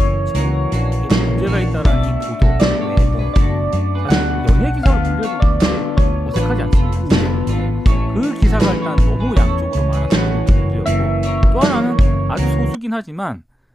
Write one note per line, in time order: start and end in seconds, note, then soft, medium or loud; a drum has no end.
0.00 0.27 F#1 medium
0.00 0.33 E3 soft
0.00 0.35 A#3 soft
0.00 0.35 C#4 medium
0.00 1.43 C#5 medium
0.33 0.65 C#2 loud
0.33 0.72 F#2 medium
0.33 0.72 E3 medium
0.33 0.71 A#3 medium
0.33 0.70 C#4 medium
0.33 0.72 F#4 medium
0.33 0.71 A#4 medium
0.33 closed hi-hat medium
0.71 1.02 A#1 medium
0.71 1.08 E3 soft
0.71 1.09 A#3 medium
0.71 1.09 C#4 soft
0.71 0.91 D4 medium
0.71 0.91 F#4 medium
0.71 closed hi-hat medium
0.92 closed hi-hat medium
1.09 1.40 A#1 medium
1.09 1.47 F#2 medium
1.09 1.47 E3 medium
1.09 1.46 A#3 loud
1.09 1.45 C#4 loud
1.09 snare loud
1.09 clap medium
1.09 closed hi-hat medium
1.46 1.78 A#1 medium
1.46 1.86 E3 medium
1.46 1.85 A#3 medium
1.46 1.85 C#4 medium
1.46 1.66 D4 medium
1.46 1.66 F#4 medium
1.46 open hi-hat soft
1.85 2.15 B1 loud
1.85 2.23 B2 medium
1.85 2.23 A3 medium
1.85 2.22 D4 medium
1.85 2.21 F#4 medium
1.85 2.04 B4 medium
1.85 2.03 D5 loud
1.85 2.63 E5 loud
1.85 kick loud
1.85 closed hi-hat medium
2.03 closed hi-hat medium
2.22 2.59 A3 soft
2.22 2.60 D4 medium
2.22 2.60 F#4 medium
2.22 closed hi-hat medium
2.42 2.72 B1 medium
2.42 2.60 F#4 medium
2.42 2.60 A4 medium
2.42 kick loud
2.59 2.98 B2 medium
2.59 2.98 A3 medium
2.59 2.99 D4 medium
2.59 2.97 F#4 medium
2.59 3.32 D5 medium
2.59 snare loud
2.59 clap medium
2.59 closed hi-hat medium
2.81 2.98 A4 medium
2.81 2.98 C#5 medium
2.97 3.28 B1 medium
2.97 3.35 A3 soft
2.97 3.36 D4 medium
2.97 3.36 F#4 medium
2.97 kick loud
2.97 closed hi-hat medium
3.19 3.37 G#4 medium
3.19 3.36 B4 medium
3.34 3.66 F#1 medium
3.34 3.73 B2 medium
3.34 3.73 A3 medium
3.34 3.73 D4 medium
3.34 4.12 D5 loud
3.34 kick loud
3.34 closed hi-hat loud
3.39 3.71 F#4 medium
3.39 3.56 F#4 medium
3.39 3.55 A4 medium
3.72 4.03 F#2 medium
3.72 4.10 A3 soft
3.72 4.11 D4 soft
3.72 4.10 F#4 medium
3.72 closed hi-hat medium
3.95 4.12 G#4 medium
3.95 4.10 B4 medium
4.09 4.40 D2 medium
4.09 4.48 B2 medium
4.09 4.49 A3 medium
4.09 4.48 D4 medium
4.09 4.64 B4 medium
4.09 4.87 F#5 loud
4.09 snare loud
4.09 clap medium
4.09 closed hi-hat medium
4.13 4.65 F#4 medium
4.13 4.46 F#4 medium
4.47 4.79 B1 medium
4.47 4.86 D4 soft
4.47 4.85 F#4 medium
4.47 kick loud
4.47 closed hi-hat medium
4.51 4.87 A3 soft
4.83 5.16 D2 loud
4.83 5.24 D3 medium
4.83 5.24 B3 medium
4.83 5.43 F5 loud
4.83 kick loud
4.83 closed hi-hat medium
4.88 5.24 F4 medium
4.88 5.23 A4 medium
5.04 closed hi-hat soft
5.23 5.62 F4 soft
5.23 5.61 A4 medium
5.23 5.42 A4 medium
5.23 5.42 C#5 medium
5.23 closed hi-hat medium
5.27 5.61 B3 soft
5.40 5.72 D2 medium
5.40 5.99 D5 medium
5.40 kick loud
5.60 5.99 D3 medium
5.60 5.99 B3 medium
5.60 6.00 F4 medium
5.60 5.97 A4 medium
5.60 snare loud
5.60 clap medium
5.60 closed hi-hat medium
5.97 6.28 D2 loud
5.97 6.37 F4 medium
5.97 6.36 A4 medium
5.97 6.36 C#5 medium
5.97 kick loud
5.97 closed hi-hat medium
6.02 6.36 B3 soft
6.34 6.66 A1 loud
6.34 6.73 D3 medium
6.34 6.74 B3 medium
6.34 6.72 F4 medium
6.34 7.44 B4 medium
6.34 6.72 B4 medium
6.34 closed hi-hat loud
6.38 6.73 F4 medium
6.38 6.71 A4 medium
6.72 7.04 F1 medium
6.72 7.11 B3 soft
6.72 7.11 F4 soft
6.72 6.92 F4 medium
6.72 7.11 A4 soft
6.72 6.92 A4 medium
6.72 kick medium
6.72 closed hi-hat medium
6.92 closed hi-hat medium
7.10 7.41 F1 medium
7.10 7.49 D3 medium
7.10 7.49 B3 medium
7.10 7.50 F4 medium
7.10 7.47 A4 medium
7.10 snare loud
7.10 clap medium
7.10 closed hi-hat medium
7.47 7.78 G#1 medium
7.47 7.67 D4 medium
7.47 7.67 F4 medium
7.47 7.87 F4 soft
7.47 7.86 A4 medium
7.47 closed hi-hat medium
7.52 7.87 B3 soft
7.85 8.16 A1 medium
7.85 8.23 A2 medium
7.85 8.24 E3 medium
7.85 8.24 A3 loud
7.85 8.22 C#4 loud
7.85 8.05 A4 medium
7.85 8.04 C#5 loud
7.85 kick loud
7.85 closed hi-hat medium
8.23 8.62 A3 medium
8.23 8.61 C#4 medium
8.23 closed hi-hat medium
8.27 8.61 E3 soft
8.42 8.73 A1 medium
8.42 8.62 F#4 medium
8.42 8.62 A4 medium
8.42 kick loud
8.42 snare soft
8.60 8.99 A2 medium
8.60 8.99 E3 medium
8.60 8.98 A3 medium
8.60 9.32 B4 medium
8.60 snare loud
8.60 clap medium
8.60 closed hi-hat loud
8.64 8.96 C#4 medium
8.82 8.99 A4 medium
8.82 8.99 C#5 medium
8.98 9.28 A1 loud
8.98 9.35 E3 soft
8.98 9.36 A3 soft
8.98 9.36 C#4 medium
8.98 kick loud
8.98 closed hi-hat medium
9.20 9.37 G#4 medium
9.20 9.37 B4 medium
9.35 9.66 E2 medium
9.35 9.73 A2 medium
9.35 9.74 E3 medium
9.35 9.74 A3 medium
9.35 9.72 C#4 medium
9.35 9.55 A4 medium
9.35 10.91 C#5 medium
9.35 kick medium
9.35 closed hi-hat medium
9.39 9.56 E4 medium
9.73 10.05 C#2 medium
9.73 10.11 E3 soft
9.73 10.11 A3 soft
9.73 10.11 C#4 soft
9.73 closed hi-hat medium
9.93 10.12 G#4 medium
9.93 10.11 B4 medium
9.93 closed hi-hat medium
10.11 10.42 A1 medium
10.11 10.49 A2 medium
10.11 10.49 E3 medium
10.11 10.50 A3 medium
10.11 10.47 C#4 medium
10.11 10.66 B4 medium
10.11 snare loud
10.11 clap medium
10.11 closed hi-hat medium
10.15 10.66 F#4 medium
10.47 10.79 F#1 loud
10.47 10.86 A#3 medium
10.47 10.86 C#4 medium
10.47 kick loud
10.47 closed hi-hat medium
10.52 10.85 E3 soft
10.85 11.77 F#1 medium
10.85 11.23 F#2 medium
10.85 11.24 E3 medium
10.85 11.24 A#3 medium
10.85 11.23 C#4 medium
10.85 11.63 E5 loud
10.85 closed hi-hat medium
11.23 11.62 A#3 soft
11.23 11.61 C#4 medium
11.23 11.43 A#4 medium
11.23 11.43 C#5 medium
11.23 closed hi-hat medium
11.27 11.62 E3 soft
11.43 kick medium
11.61 11.99 F#2 medium
11.61 12.00 E3 medium
11.61 12.00 A#3 medium
11.61 11.97 C#4 medium
11.61 11.99 C#5 loud
11.61 snare loud
11.61 clap medium
11.61 closed hi-hat medium
11.99 12.29 F#1 loud
11.99 12.36 E3 soft
11.99 12.38 A#3 medium
11.99 12.36 C#4 medium
11.99 12.75 C#5 medium
11.99 kick loud
11.99 closed hi-hat medium
12.36 12.68 C#2 medium
12.36 12.74 F#2 medium
12.36 12.75 E3 medium
12.36 12.74 A#3 medium
12.36 12.73 C#4 medium
12.36 12.74 F#4 medium
12.36 12.73 A#4 medium
12.36 closed hi-hat medium